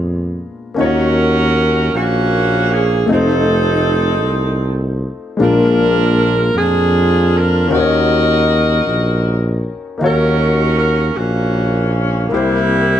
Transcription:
0.00 0.47 F2 medium
0.00 0.80 A#2 soft
0.00 0.72 G#3 medium
0.00 0.73 B3 soft
0.00 0.74 D4 soft
0.00 0.75 F4 medium
0.00 0.79 A#4 medium
0.74 1.89 D#2 medium
0.74 1.90 D#3 medium
0.74 3.03 A#3 medium
0.74 3.04 C#4 medium
0.74 3.05 D#4 medium
0.79 1.91 C#4 medium
0.79 0.85 F4 soft
0.79 1.90 F#4 medium
0.79 1.91 A#4 loud
0.79 3.07 C#5 medium
0.86 3.09 F#4 medium
1.93 3.05 A#1 medium
1.93 3.06 A#3 medium
1.93 3.06 C#4 medium
1.93 2.72 F#4 loud
2.71 3.10 G#4 medium
3.06 4.25 F1 loud
3.06 5.34 A3 medium
3.06 5.35 C4 medium
3.06 5.36 D#4 medium
3.10 4.98 C4 medium
3.10 4.98 D#4 medium
3.10 5.37 F4 medium
3.10 4.98 A4 medium
3.10 5.38 C5 medium
4.24 5.08 C2 medium
5.37 6.51 A#1 loud
5.37 6.51 A#2 medium
5.37 7.65 G#3 medium
5.37 7.66 A#3 medium
5.37 7.66 D4 medium
5.41 6.52 D4 medium
5.41 7.67 F4 medium
5.41 6.52 F4 medium
5.41 6.52 A#4 medium
5.41 7.68 A#4 medium
6.54 7.72 F2 loud
6.54 7.68 D4 medium
6.54 7.68 F4 medium
6.54 7.33 G#4 loud
7.35 7.71 A#4 medium
7.67 8.82 D#2 loud
7.67 8.82 D#3 medium
7.67 9.96 A#3 medium
7.67 9.96 C#4 medium
7.67 9.97 D#4 medium
7.72 9.98 F#4 medium
7.72 9.60 F#4 medium
7.72 9.60 A#4 medium
7.72 7.79 C5 medium
7.72 9.65 D#5 loud
7.80 10.02 C#5 medium
8.86 9.70 A#1 medium
9.98 11.12 D#2 medium
9.98 11.12 D#3 medium
9.98 12.26 A#3 medium
9.98 12.27 D#4 medium
9.98 12.28 F5 medium
10.02 11.14 C#4 medium
10.02 12.29 F#4 medium
10.02 11.14 F#4 medium
10.02 10.75 A#4 loud
10.02 12.29 C#5 medium
10.77 11.14 A#4 medium
11.16 12.27 A#1 medium
11.16 12.29 A#3 medium
11.16 12.29 C#4 medium
11.16 11.93 F#4 medium
12.29 12.99 C2 loud
12.29 12.99 C3 medium
12.29 12.99 A#3 medium
12.29 12.99 C4 medium
12.29 12.99 E4 medium
12.33 12.99 G3 medium
12.33 12.99 A#3 medium
12.33 12.99 E4 loud
12.33 12.99 G4 medium
12.33 12.99 C5 medium

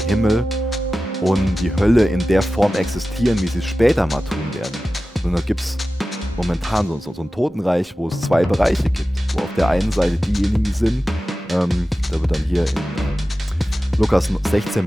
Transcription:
0.00 8.58 C4 medium
0.09 0.74 C2 loud
0.09 closed hi-hat medium
0.30 closed hi-hat medium
0.51 closed hi-hat medium
0.72 0.92 G1 loud
0.72 closed hi-hat soft
0.72 shaker medium
0.93 1.04 D#2 loud
0.93 snare loud
0.93 closed hi-hat medium
1.14 closed hi-hat medium
1.26 shaker soft
1.35 1.48 C2 medium
1.35 snare soft
1.35 closed hi-hat medium
1.47 1.56 D#2 medium
1.47 kick medium
1.47 closed hi-hat soft
1.57 1.76 C2 loud
1.57 closed hi-hat medium
1.57 shaker medium
1.78 2.61 C2 loud
1.78 kick loud
1.78 closed hi-hat medium
1.99 closed hi-hat medium
2.20 closed hi-hat medium
2.41 closed hi-hat soft
2.41 shaker medium
2.62 snare loud
2.62 closed hi-hat medium
2.74 shaker medium
2.83 2.94 C2 loud
2.83 closed hi-hat soft
2.95 3.38 G1 medium
3.05 closed hi-hat medium
3.16 closed hi-hat soft
3.26 open hi-hat medium
3.37 3.46 F2 medium
3.37 shaker soft
3.47 4.12 C2 loud
3.47 closed hi-hat medium
3.68 closed hi-hat medium
3.89 closed hi-hat medium
4.10 4.30 G1 loud
4.10 closed hi-hat soft
4.10 shaker medium
4.31 4.42 D#2 loud
4.31 snare loud
4.31 closed hi-hat medium
4.53 closed hi-hat soft
4.64 shaker medium
4.74 snare soft
4.74 closed hi-hat medium
4.85 kick medium
4.85 closed hi-hat soft
4.95 open hi-hat medium
4.95 shaker medium
5.16 5.99 C2 loud
5.16 kick loud
5.16 closed hi-hat medium
5.37 closed hi-hat medium
5.58 closed hi-hat medium
5.79 closed hi-hat medium
5.79 shaker medium
6.00 snare loud
6.00 closed hi-hat medium
6.12 shaker medium
6.21 6.32 C2 loud
6.21 closed hi-hat medium
6.33 6.76 G1 medium
6.43 closed hi-hat medium
6.54 closed hi-hat soft
6.64 open hi-hat loud
6.75 6.84 F2 medium
6.75 shaker medium
8.12 high tom medium
8.23 high tom medium
8.33 mid tom medium
8.44 mid tom medium
8.54 9.37 C2 loud
8.54 kick loud
8.54 closed hi-hat medium
8.65 shaker medium
8.75 closed hi-hat medium
8.86 kick loud
8.96 closed hi-hat medium
9.17 open hi-hat medium
9.29 shaker medium
9.38 snare loud
9.38 closed hi-hat medium
9.59 9.70 C2 loud
9.59 snare medium
9.59 closed hi-hat medium
9.71 10.14 G1 medium
9.81 closed hi-hat medium
9.92 closed hi-hat soft
9.92 shaker medium
10.02 open hi-hat loud
10.13 10.22 F2 medium
10.23 10.88 C2 loud
10.23 kick loud
10.23 closed hi-hat medium
10.34 shaker medium
10.44 closed hi-hat medium
10.55 kick loud
10.65 closed hi-hat medium
10.86 11.06 G1 loud
10.86 open hi-hat medium
11.07 11.18 D#2 loud
11.07 snare loud
11.07 closed hi-hat medium
11.28 snare medium
11.28 closed hi-hat medium
11.50 closed hi-hat medium
11.61 closed hi-hat soft
11.71 kick loud
11.71 open hi-hat medium
11.92 12.75 C2 loud
11.92 kick loud
11.92 closed hi-hat medium
12.03 shaker medium
12.13 closed hi-hat medium
12.24 kick loud
12.34 closed hi-hat medium
12.55 open hi-hat medium
12.67 shaker medium
12.76 snare loud
12.76 closed hi-hat medium
12.97 13.08 C2 loud
12.97 snare medium
12.97 closed hi-hat medium
13.09 13.52 G1 medium
13.19 closed hi-hat medium
13.30 closed hi-hat soft
13.30 shaker soft
13.40 open hi-hat medium
13.51 13.60 F2 medium
13.61 14.26 C2 loud
13.61 kick loud
13.61 closed hi-hat medium
13.72 shaker medium
13.82 closed hi-hat medium
13.93 kick loud
13.93 closed hi-hat soft
14.03 closed hi-hat medium
14.24 14.44 G1 loud
14.24 open hi-hat medium
14.45 14.56 D#2 loud
14.45 snare loud
14.45 closed hi-hat medium
14.66 snare medium
14.66 closed hi-hat medium

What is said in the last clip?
Himmel und die Hölle in der Form existieren, wie sie es später mal tun werden. Sondern da gibt es momentan so, so, so, ein Totenreich, wo es zwei Bereiche gibt, wo auf der einen Seite diejenigen sind, ähm, da wird dann hier in ähm, Lukas 16